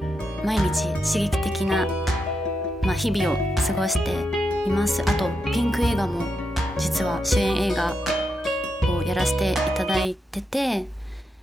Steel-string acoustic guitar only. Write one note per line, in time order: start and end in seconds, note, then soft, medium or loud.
0.20 0.38 C#5 medium
0.95 1.13 D#5 medium
1.52 1.69 G4 medium
1.89 2.42 B4 medium
3.20 3.38 C#5 medium
3.95 4.13 D#5 medium
4.51 4.69 G#4 medium
4.89 5.42 B4 medium
6.20 6.38 C#5 medium
6.95 7.13 D#5 medium
7.33 7.50 B4 loud
7.89 8.06 C#5 medium
8.07 8.25 D#5 medium
8.64 8.99 C#5 medium
9.19 9.37 B4 medium
9.57 10.05 D#5 medium